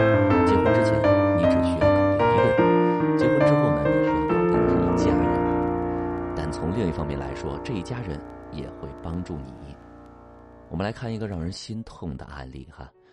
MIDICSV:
0, 0, Header, 1, 2, 480
1, 0, Start_track
1, 0, Key_signature, -2, "major"
1, 0, Tempo, 744417
1, 199, Time_signature, 3, 2, 24, 8
1, 1164, Tempo, 781250
1, 1644, Tempo, 834492
1, 2124, Tempo, 869565
1, 2604, Tempo, 914634
1, 6424, End_track
2, 0, Start_track
2, 0, Title_t, "Grand piano"
2, 0, Program_c, 0, 0
2, 0, Note_on_c, 0, 45, 69
2, 0, Note_on_c, 0, 72, 84
2, 79, Note_off_c, 0, 45, 0
2, 87, Note_on_c, 0, 43, 63
2, 167, Note_off_c, 0, 72, 0
2, 192, Note_on_c, 0, 41, 63
2, 196, Note_off_c, 0, 43, 0
2, 196, Note_on_c, 0, 69, 81
2, 198, Note_on_c, 0, 63, 41
2, 311, Note_on_c, 0, 70, 74
2, 315, Note_off_c, 0, 69, 0
2, 365, Note_off_c, 0, 41, 0
2, 423, Note_on_c, 0, 72, 76
2, 429, Note_on_c, 0, 45, 60
2, 433, Note_off_c, 0, 70, 0
2, 604, Note_off_c, 0, 45, 0
2, 669, Note_off_c, 0, 72, 0
2, 669, Note_on_c, 0, 74, 81
2, 671, Note_on_c, 0, 43, 61
2, 848, Note_off_c, 0, 43, 0
2, 916, Note_off_c, 0, 74, 0
2, 923, Note_on_c, 0, 75, 85
2, 925, Note_on_c, 0, 41, 63
2, 1099, Note_off_c, 0, 41, 0
2, 1129, Note_off_c, 0, 75, 0
2, 1137, Note_off_c, 0, 63, 0
2, 1168, Note_on_c, 0, 74, 81
2, 1171, Note_on_c, 0, 43, 60
2, 1338, Note_off_c, 0, 43, 0
2, 1367, Note_off_c, 0, 74, 0
2, 1403, Note_on_c, 0, 46, 66
2, 1403, Note_on_c, 0, 70, 82
2, 1516, Note_on_c, 0, 72, 75
2, 1522, Note_off_c, 0, 70, 0
2, 1577, Note_off_c, 0, 46, 0
2, 1637, Note_on_c, 0, 70, 79
2, 1639, Note_on_c, 0, 62, 41
2, 1641, Note_off_c, 0, 72, 0
2, 1643, Note_on_c, 0, 53, 59
2, 1813, Note_off_c, 0, 53, 0
2, 1882, Note_on_c, 0, 51, 57
2, 1944, Note_off_c, 0, 70, 0
2, 2002, Note_on_c, 0, 72, 70
2, 2056, Note_off_c, 0, 51, 0
2, 2115, Note_on_c, 0, 74, 79
2, 2118, Note_on_c, 0, 50, 56
2, 2124, Note_off_c, 0, 72, 0
2, 2290, Note_off_c, 0, 50, 0
2, 2356, Note_off_c, 0, 74, 0
2, 2362, Note_on_c, 0, 72, 67
2, 2365, Note_on_c, 0, 51, 53
2, 2481, Note_off_c, 0, 72, 0
2, 2483, Note_on_c, 0, 70, 65
2, 2538, Note_off_c, 0, 51, 0
2, 2579, Note_off_c, 0, 62, 0
2, 2604, Note_off_c, 0, 70, 0
2, 2605, Note_on_c, 0, 69, 64
2, 2608, Note_on_c, 0, 53, 53
2, 2733, Note_on_c, 0, 34, 55
2, 2795, Note_on_c, 0, 41, 43
2, 2844, Note_off_c, 0, 53, 0
2, 2852, Note_on_c, 0, 53, 42
2, 2914, Note_on_c, 0, 58, 43
2, 2974, Note_on_c, 0, 62, 44
2, 3022, Note_off_c, 0, 69, 0
2, 3037, Note_on_c, 0, 65, 45
2, 3096, Note_on_c, 0, 70, 52
2, 3203, Control_c, 0, 64, 127
2, 5006, Note_off_c, 0, 34, 0
2, 5068, Note_off_c, 0, 41, 0
2, 5125, Note_off_c, 0, 53, 0
2, 5187, Note_off_c, 0, 58, 0
2, 5247, Note_off_c, 0, 62, 0
2, 5310, Note_off_c, 0, 65, 0
2, 5369, Note_off_c, 0, 70, 0
2, 6424, End_track
0, 0, End_of_file